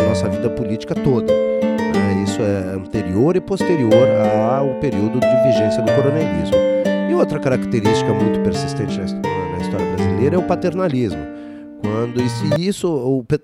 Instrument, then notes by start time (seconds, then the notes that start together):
nylon-string guitar
0.00 F#2 D5
0.32 A3 D4
0.96 A3 D4
1.28 C5
1.62 A3 D4
1.78 A#4
1.94 G2 G4
2.27 A#3 D4
2.94 A#3 D4
3.60 A#3 D4 A#4
3.91 A2 C5
4.24 A3 F#4
4.92 A3 F#4
5.22 E5
5.55 A3 F#4
5.87 A#2 D5
6.20 G3 D4
6.52 C5
6.85 G3 D4 D5
7.52 G3 D4
7.85 C3 A4
8.19 G3 D#4
8.54 C#3
8.88 G3 E4
9.24 D3 A#4
9.60 F#3 D4
9.79 A4
9.98 G2 G4
10.37 A#3 D4
11.11 A#3 D4
11.84 A#3 D4
12.19 A#2
12.40 G3
12.51 D5